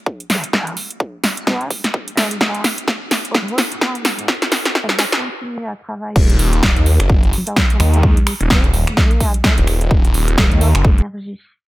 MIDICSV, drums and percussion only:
0, 0, Header, 1, 2, 480
1, 0, Start_track
1, 0, Key_signature, -6, "minor"
1, 0, Tempo, 468750
1, 546, Time_signature, 4, 2, 24, 8
1, 11287, End_track
2, 0, Start_track
2, 0, Title_t, "Drums"
2, 65, Note_on_c, 9, 36, 117
2, 168, Note_off_c, 9, 36, 0
2, 207, Note_on_c, 9, 42, 53
2, 306, Note_on_c, 9, 38, 58
2, 306, Note_on_c, 9, 46, 102
2, 309, Note_off_c, 9, 42, 0
2, 408, Note_off_c, 9, 38, 0
2, 408, Note_off_c, 9, 46, 0
2, 447, Note_on_c, 9, 42, 69
2, 545, Note_on_c, 9, 36, 119
2, 546, Note_on_c, 9, 38, 61
2, 549, Note_off_c, 9, 42, 0
2, 648, Note_off_c, 9, 36, 0
2, 648, Note_off_c, 9, 38, 0
2, 687, Note_on_c, 9, 42, 54
2, 786, Note_on_c, 9, 46, 109
2, 790, Note_off_c, 9, 42, 0
2, 888, Note_off_c, 9, 46, 0
2, 927, Note_on_c, 9, 42, 65
2, 1025, Note_on_c, 9, 36, 123
2, 1029, Note_off_c, 9, 42, 0
2, 1128, Note_off_c, 9, 36, 0
2, 1265, Note_on_c, 9, 38, 65
2, 1265, Note_on_c, 9, 46, 108
2, 1368, Note_off_c, 9, 38, 0
2, 1368, Note_off_c, 9, 46, 0
2, 1406, Note_on_c, 9, 42, 64
2, 1505, Note_on_c, 9, 36, 121
2, 1506, Note_on_c, 9, 38, 64
2, 1509, Note_off_c, 9, 42, 0
2, 1608, Note_off_c, 9, 36, 0
2, 1608, Note_off_c, 9, 38, 0
2, 1647, Note_on_c, 9, 42, 37
2, 1745, Note_on_c, 9, 36, 62
2, 1746, Note_on_c, 9, 46, 107
2, 1749, Note_off_c, 9, 42, 0
2, 1848, Note_off_c, 9, 36, 0
2, 1848, Note_off_c, 9, 46, 0
2, 1887, Note_on_c, 9, 38, 60
2, 1887, Note_on_c, 9, 42, 64
2, 1985, Note_on_c, 9, 36, 116
2, 1989, Note_off_c, 9, 38, 0
2, 1989, Note_off_c, 9, 42, 0
2, 2088, Note_off_c, 9, 36, 0
2, 2126, Note_on_c, 9, 42, 53
2, 2225, Note_on_c, 9, 38, 75
2, 2225, Note_on_c, 9, 46, 113
2, 2229, Note_off_c, 9, 42, 0
2, 2328, Note_off_c, 9, 38, 0
2, 2328, Note_off_c, 9, 46, 0
2, 2366, Note_on_c, 9, 42, 66
2, 2465, Note_on_c, 9, 36, 127
2, 2466, Note_on_c, 9, 38, 76
2, 2469, Note_off_c, 9, 42, 0
2, 2568, Note_off_c, 9, 36, 0
2, 2568, Note_off_c, 9, 38, 0
2, 2607, Note_on_c, 9, 42, 52
2, 2706, Note_on_c, 9, 38, 74
2, 2706, Note_on_c, 9, 46, 112
2, 2709, Note_off_c, 9, 42, 0
2, 2808, Note_off_c, 9, 38, 0
2, 2808, Note_off_c, 9, 46, 0
2, 2847, Note_on_c, 9, 42, 64
2, 2945, Note_on_c, 9, 36, 122
2, 2946, Note_on_c, 9, 38, 78
2, 2949, Note_off_c, 9, 42, 0
2, 3047, Note_off_c, 9, 36, 0
2, 3048, Note_off_c, 9, 38, 0
2, 3186, Note_on_c, 9, 38, 81
2, 3186, Note_on_c, 9, 46, 113
2, 3288, Note_off_c, 9, 38, 0
2, 3288, Note_off_c, 9, 46, 0
2, 3327, Note_on_c, 9, 42, 64
2, 3425, Note_on_c, 9, 36, 120
2, 3426, Note_on_c, 9, 38, 84
2, 3429, Note_off_c, 9, 42, 0
2, 3527, Note_off_c, 9, 36, 0
2, 3528, Note_off_c, 9, 38, 0
2, 3567, Note_on_c, 9, 42, 36
2, 3665, Note_on_c, 9, 38, 85
2, 3665, Note_on_c, 9, 46, 111
2, 3669, Note_off_c, 9, 42, 0
2, 3768, Note_off_c, 9, 38, 0
2, 3768, Note_off_c, 9, 46, 0
2, 3806, Note_on_c, 9, 42, 63
2, 3905, Note_on_c, 9, 36, 123
2, 3906, Note_on_c, 9, 38, 83
2, 3909, Note_off_c, 9, 42, 0
2, 4007, Note_off_c, 9, 36, 0
2, 4008, Note_off_c, 9, 38, 0
2, 4047, Note_on_c, 9, 42, 51
2, 4146, Note_on_c, 9, 38, 92
2, 4146, Note_on_c, 9, 46, 115
2, 4149, Note_off_c, 9, 42, 0
2, 4248, Note_off_c, 9, 38, 0
2, 4248, Note_off_c, 9, 46, 0
2, 4287, Note_on_c, 9, 42, 66
2, 4385, Note_on_c, 9, 36, 124
2, 4385, Note_on_c, 9, 38, 90
2, 4389, Note_off_c, 9, 42, 0
2, 4487, Note_off_c, 9, 36, 0
2, 4488, Note_off_c, 9, 38, 0
2, 4527, Note_on_c, 9, 38, 85
2, 4527, Note_on_c, 9, 42, 53
2, 4626, Note_off_c, 9, 38, 0
2, 4626, Note_on_c, 9, 38, 95
2, 4626, Note_on_c, 9, 46, 112
2, 4629, Note_off_c, 9, 42, 0
2, 4728, Note_off_c, 9, 38, 0
2, 4728, Note_off_c, 9, 46, 0
2, 4766, Note_on_c, 9, 38, 85
2, 4766, Note_on_c, 9, 42, 64
2, 4865, Note_off_c, 9, 38, 0
2, 4865, Note_on_c, 9, 36, 127
2, 4865, Note_on_c, 9, 38, 95
2, 4869, Note_off_c, 9, 42, 0
2, 4967, Note_off_c, 9, 36, 0
2, 4968, Note_off_c, 9, 38, 0
2, 5007, Note_on_c, 9, 38, 90
2, 5106, Note_off_c, 9, 38, 0
2, 5106, Note_on_c, 9, 38, 100
2, 5106, Note_on_c, 9, 46, 116
2, 5208, Note_off_c, 9, 38, 0
2, 5208, Note_off_c, 9, 46, 0
2, 5247, Note_on_c, 9, 38, 90
2, 5247, Note_on_c, 9, 42, 65
2, 5349, Note_off_c, 9, 38, 0
2, 5349, Note_off_c, 9, 42, 0
2, 6305, Note_on_c, 9, 36, 119
2, 6306, Note_on_c, 9, 49, 103
2, 6408, Note_off_c, 9, 36, 0
2, 6408, Note_off_c, 9, 49, 0
2, 6447, Note_on_c, 9, 42, 57
2, 6546, Note_on_c, 9, 46, 110
2, 6549, Note_off_c, 9, 42, 0
2, 6648, Note_off_c, 9, 46, 0
2, 6687, Note_on_c, 9, 42, 71
2, 6786, Note_on_c, 9, 36, 123
2, 6787, Note_on_c, 9, 38, 127
2, 6789, Note_off_c, 9, 42, 0
2, 6888, Note_off_c, 9, 36, 0
2, 6889, Note_off_c, 9, 38, 0
2, 6927, Note_on_c, 9, 42, 40
2, 7026, Note_on_c, 9, 46, 106
2, 7029, Note_off_c, 9, 42, 0
2, 7128, Note_off_c, 9, 46, 0
2, 7167, Note_on_c, 9, 26, 75
2, 7167, Note_on_c, 9, 42, 70
2, 7265, Note_on_c, 9, 36, 121
2, 7269, Note_off_c, 9, 26, 0
2, 7269, Note_off_c, 9, 42, 0
2, 7368, Note_off_c, 9, 36, 0
2, 7407, Note_on_c, 9, 42, 40
2, 7506, Note_on_c, 9, 46, 105
2, 7509, Note_off_c, 9, 42, 0
2, 7608, Note_off_c, 9, 46, 0
2, 7647, Note_on_c, 9, 42, 68
2, 7746, Note_on_c, 9, 36, 114
2, 7746, Note_on_c, 9, 38, 124
2, 7749, Note_off_c, 9, 42, 0
2, 7848, Note_off_c, 9, 36, 0
2, 7849, Note_off_c, 9, 38, 0
2, 7886, Note_on_c, 9, 42, 56
2, 7986, Note_on_c, 9, 26, 67
2, 7986, Note_on_c, 9, 46, 114
2, 7989, Note_off_c, 9, 42, 0
2, 8088, Note_off_c, 9, 26, 0
2, 8088, Note_off_c, 9, 46, 0
2, 8126, Note_on_c, 9, 42, 69
2, 8226, Note_on_c, 9, 36, 127
2, 8229, Note_off_c, 9, 42, 0
2, 8328, Note_off_c, 9, 36, 0
2, 8367, Note_on_c, 9, 42, 56
2, 8466, Note_on_c, 9, 26, 82
2, 8466, Note_on_c, 9, 46, 115
2, 8469, Note_off_c, 9, 42, 0
2, 8568, Note_off_c, 9, 26, 0
2, 8568, Note_off_c, 9, 46, 0
2, 8607, Note_on_c, 9, 42, 65
2, 8706, Note_on_c, 9, 36, 126
2, 8706, Note_on_c, 9, 38, 127
2, 8709, Note_off_c, 9, 42, 0
2, 8808, Note_off_c, 9, 36, 0
2, 8809, Note_off_c, 9, 38, 0
2, 8847, Note_on_c, 9, 42, 39
2, 8946, Note_on_c, 9, 46, 109
2, 8949, Note_off_c, 9, 42, 0
2, 9048, Note_off_c, 9, 46, 0
2, 9086, Note_on_c, 9, 26, 75
2, 9086, Note_on_c, 9, 42, 67
2, 9186, Note_on_c, 9, 36, 125
2, 9186, Note_on_c, 9, 38, 66
2, 9189, Note_off_c, 9, 26, 0
2, 9189, Note_off_c, 9, 42, 0
2, 9288, Note_off_c, 9, 36, 0
2, 9289, Note_off_c, 9, 38, 0
2, 9327, Note_on_c, 9, 42, 37
2, 9425, Note_on_c, 9, 46, 112
2, 9426, Note_on_c, 9, 36, 65
2, 9429, Note_off_c, 9, 42, 0
2, 9528, Note_off_c, 9, 36, 0
2, 9528, Note_off_c, 9, 46, 0
2, 9567, Note_on_c, 9, 42, 67
2, 9666, Note_on_c, 9, 36, 117
2, 9666, Note_on_c, 9, 38, 122
2, 9669, Note_off_c, 9, 42, 0
2, 9768, Note_off_c, 9, 36, 0
2, 9769, Note_off_c, 9, 38, 0
2, 9807, Note_on_c, 9, 42, 55
2, 9906, Note_on_c, 9, 26, 66
2, 9906, Note_on_c, 9, 46, 109
2, 9909, Note_off_c, 9, 42, 0
2, 10008, Note_off_c, 9, 26, 0
2, 10008, Note_off_c, 9, 46, 0
2, 10047, Note_on_c, 9, 42, 67
2, 10145, Note_on_c, 9, 36, 127
2, 10149, Note_off_c, 9, 42, 0
2, 10248, Note_off_c, 9, 36, 0
2, 10287, Note_on_c, 9, 42, 54
2, 10386, Note_on_c, 9, 46, 117
2, 10389, Note_off_c, 9, 42, 0
2, 10488, Note_off_c, 9, 46, 0
2, 10527, Note_on_c, 9, 42, 64
2, 10626, Note_on_c, 9, 36, 123
2, 10626, Note_on_c, 9, 38, 126
2, 10629, Note_off_c, 9, 42, 0
2, 10728, Note_off_c, 9, 36, 0
2, 10729, Note_off_c, 9, 38, 0
2, 10767, Note_on_c, 9, 42, 36
2, 10866, Note_on_c, 9, 46, 114
2, 10869, Note_off_c, 9, 42, 0
2, 10968, Note_off_c, 9, 46, 0
2, 11007, Note_on_c, 9, 26, 77
2, 11007, Note_on_c, 9, 42, 64
2, 11105, Note_on_c, 9, 36, 127
2, 11109, Note_off_c, 9, 26, 0
2, 11109, Note_off_c, 9, 42, 0
2, 11208, Note_off_c, 9, 36, 0
2, 11247, Note_on_c, 9, 42, 38
2, 11287, Note_off_c, 9, 42, 0
2, 11287, End_track
0, 0, End_of_file